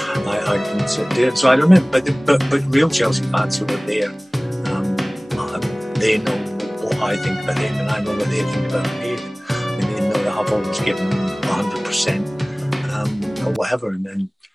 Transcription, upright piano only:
Already playing: D3 F#3 B3 C#4
0.14 E3 F#3 G#3 B3
0.46 E3 F#3 G#3 B3
1.09 E3 F#3 G#3 B3
1.43 E3 F#3 G#3 B3
1.72 F#3 A3 C#4 D4
2.89 D3 F#3 A3 C#4
3.04 D3 G3 C4 D4
3.37 D3 G3 C4 D4
4.33 D3 F#3 B3 C#4
4.62 D3 F#3 B3 C#4
5.30 E3 F#3 G#3 B3
5.63 E3 F#3 G#3 B3
6.25 E3 F#3 G#3 B3
6.59 E3 F#3 G#3 B3
6.89 F#3 A3 C#4 D4
8.05 D3 F#3 A3 C#4
8.20 D3 G3 C4 D4
8.53 D3 G3 C4 D4
9.49 D3 F#3 B3 C#4
9.78 D3 F#3 B3 C#4
10.46 E3 F#3 G#3 B3
10.79 E3 F#3 G#3 B3
11.41 E3 F#3 G#3 B3
11.75 E3 F#3 G#3 B3
12.04 F#3 A3 C#4 D4
13.20 D3 F#3 A3 C#4
13.36 D3 G3 C4 D4

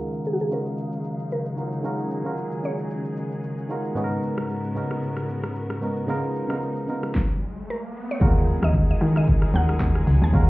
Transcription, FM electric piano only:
Already playing: D#3 G#3 C#4 F4 F#4 A#4
0.49 D#3 G#3 C#4 F4 F#4 A#4
1.56 D#3 G#3 C#4 F4 F#4 A#4
1.83 D#3 G#3 C#4 F4 F#4 A#4
2.24 D#3 G#3 C#4 F4 F#4 A#4
2.62 D#3 G#3 C#4 F4 F#4 G#4
3.69 D#3 G#3 C#4 F4 F#4 A#4
3.95 G#2 B3 C#4 D#4 F#4 G#4
4.04 A#4
4.75 G#2 B3 C#4 D#4 F#4 A#4
5.81 G#2 B3 C#4 D#4 F#4 A#4
6.07 C#3 G#3 B3 D#4 F4 A#4
6.48 C#3 G#3 B3 D#4 F4 A#4
6.87 C#3 G#3 B3 D#4 F4 A#4
8.20 G#3 C#4 F4 F#4 A#4
9.53 G#3 C#4 D#4 F#4 A#4
10.32 G#3 C#4 F4 F#4 A#4

